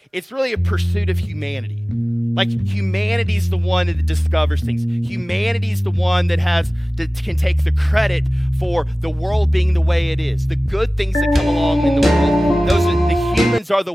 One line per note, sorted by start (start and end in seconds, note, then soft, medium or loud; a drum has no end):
0.56 1.22 F2 medium
1.23 1.89 G#2 medium
1.91 2.57 A#2 medium
2.59 3.24 G2 medium
3.27 3.92 F2 medium
3.94 4.60 D#2 medium
4.62 5.05 A#2 medium
5.09 5.20 A#2 soft
5.29 5.94 G2 medium
5.96 6.61 F2 medium
6.63 7.29 A#1 medium
7.31 7.97 D2 medium
7.98 8.64 C2 medium
8.64 9.31 A#1 medium
9.32 9.98 D2 medium
10.00 10.66 C2 medium
10.68 11.34 G#1 medium
11.15 11.84 D4 medium
11.35 12.01 A#1 medium
11.35 kick soft
11.35 ride medium
11.83 12.04 C#4 medium
12.02 12.24 D2 medium
12.02 13.08 F3 medium
12.02 13.09 G#3 medium
12.02 12.51 D4 medium
12.02 13.09 D4 medium
12.02 kick soft
12.02 snare medium
12.02 hi-hat pedal medium
12.02 ride medium
12.25 12.48 A#1 soft
12.46 12.68 G#1 medium
12.46 13.34 F4 medium
12.69 12.91 F2 medium
12.69 kick soft
12.69 ride medium
12.92 13.15 D2 medium
13.15 13.36 A#1 medium
13.37 13.58 A#2 medium
13.37 13.58 F4 medium
13.37 kick soft
13.37 snare medium
13.37 hi-hat pedal soft
13.37 ride medium